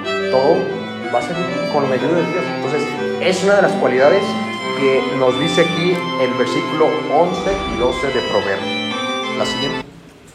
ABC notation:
X:1
M:3/4
L:1/16
Q:1/4=92
K:Em
V:1 name="Violin"
z12 | z12 | [K:C] c'8 d'4 | c'8 d'4 |
c' b2 a g2 d'2 c' b2 a |]
V:2 name="Violin"
e d2 c B2 f2 e d2 c | B A2 G A2 B2 G4 | [K:C] A G2 F E2 B2 A G2 F | A8 G4 |
c4 B2 A G A4 |]
V:3 name="Viola"
G4 F2 E D E4 | ^D2 E2 F2 G F E2 =D C | [K:C] A,4 G, A, B, C D4 | C2 E F E2 D C B, D E F |
E4 D2 C2 A,4 |]
V:4 name="Cello" clef=bass
G,,4 A,,2 B,,2 C,2 A,,2 | B,,2 C,2 B,,2 A,,2 G,,2 B,,2 | [K:C] A,,4 C,2 E,,2 F,,2 G,,2 | C,8 G,,4 |
E,,2 G,,2 A,,2 B,,2 C,2 C,2 |]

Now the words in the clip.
todo va a salir bien con la ayuda de Dios. Entonces, es una de las cualidades que nos dice aquí el versículo 11 y 12 de Proverbios. La siguiente.